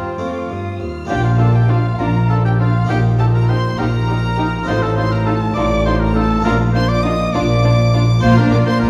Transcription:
Already playing: harpsichord D#2 F4, cello section D#2, violin section C4 A#5, viola section F4, oboe F4
0.18 cello section F2, harpsichord F2 A3 C4 F4, viola section F4, violin section D6
0.49 cello section G2, harpsichord G2, violin section D#6
0.79 cello section D#2, harpsichord D#2, violin section F6
1.05 harpsichord A#3 D4 F4, viola section D4, oboe G4, violin section G5
1.09 double bass section A#1, cello section A#2, harpsichord A#2, violin section F4
1.24 oboe F4, violin section F5
1.38 viola section D4, violin section F4 A5, oboe A4
1.54 oboe G4, violin section G5
1.67 viola section D4, violin section F4 F5, oboe F4
1.98 double bass section A#1, harpsichord A#2, cello section A#2, viola section D4, violin section F4 A#5, oboe A#4
2.28 viola section D4, violin section F4 A5, oboe A4
2.45 oboe G4, violin section G5
2.59 viola section D4, violin section F4 F5, oboe F4
2.85 harpsichord A#3 D#4 G4, violin section G5
2.89 double bass section A#1, harpsichord A#2, cello section A#2, viola section D#4, violin section G4, oboe G4
3.19 viola section D#4, violin section G4 A5, oboe A4
3.34 oboe A#4, violin section A#5
3.49 viola section D#4, violin section G4 C6, oboe C5
3.78 double bass section A#1, harpsichord A#2, cello section A#2, viola section D#4, violin section G4 A#5, oboe A#4
4.08 viola section D#4, violin section G4
4.38 viola section D#4, violin section G4
4.63 harpsichord C4 D#4 F4
4.67 double bass section A1, harpsichord A2, cello section A2, viola section D#4, violin section F4 C6, oboe C5
4.82 oboe A4, violin section A5
4.97 viola section D#4, violin section F4 C6, oboe C5
5.11 oboe A#4, violin section A#5
5.26 viola section D#4, violin section F4 A5, oboe A4
5.55 double bass section A1, harpsichord A2, cello section A2, viola section D#4, violin section F4 D6, oboe D5
5.86 viola section D#4, violin section F4 C6, oboe C5
6.00 oboe A#4, violin section A#5
6.15 viola section D#4, violin section F4 A5, oboe A4
6.41 harpsichord A#3 D4 F4, oboe A#4
6.45 double bass section A#1, cello section A#2, harpsichord A#2, viola section D4, violin section F4 A#5
6.73 viola section D4, violin section F4 C6, oboe C5
6.88 oboe D5, violin section D6
7.03 viola section D4, violin section F4 D#6, oboe D#5
7.33 double bass section A#1, cello section A#2, harpsichord A#2, viola section D4, violin section F4 D6, oboe D5
7.64 viola section D4, violin section F4
7.94 viola section D4, violin section F4
8.18 harpsichord A#3 D4 F4, oboe C5
8.22 double bass section A#1, cello section A#2, harpsichord A#2, viola section A#3, violin section F4 C6
8.37 viola section D4, oboe A#4, violin section A#4 A#5
8.51 double bass section A#1, cello section A#2, harpsichord A#2, viola section A#3, violin section F4 D6, oboe D5
8.66 viola section D4, violin section A#4 C6, oboe C5
8.79 double bass section A#1, cello section A#2, harpsichord A#2, viola section A#3, violin section F4 A#5, oboe A#4

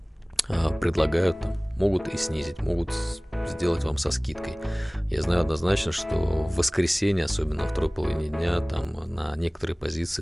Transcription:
0.52 fm bass A1, tine electric piano A3 E4 G#4 C#5
0.97 fm bass A1, tine electric piano A3 E4 G#4 E5
1.41 fm bass G#1
1.70 fm bass B1
1.99 tine electric piano A3 E4 G#4 A#4
2.06 tine electric piano B4
2.59 fm bass G#1
2.88 fm bass A1, tine electric piano A3 E4 G#4 B4
3.33 fm bass A1, tine electric piano A3 E4 G#4 B4
3.77 fm bass C#2
4.06 fm bass B1
4.35 tine electric piano A3 E4 G#4 C#5
4.65 fm bass A1
4.94 fm bass G#1
5.23 fm bass A1, tine electric piano A3 E4 G#4 C#5
5.68 fm bass A1, tine electric piano A3 E4 G#4 C#5
5.98 tine electric piano A3 E4 G#4 E5
6.12 fm bass G#1
6.41 fm bass B1
7.30 fm bass G#1
7.58 fm bass A1, tine electric piano A3 E4 G#4 B4
8.04 fm bass A1, tine electric piano A3 E4 G#4 C#5
8.33 tine electric piano A3 E4 G#4 C#5
8.47 fm bass C#2
8.76 fm bass B1

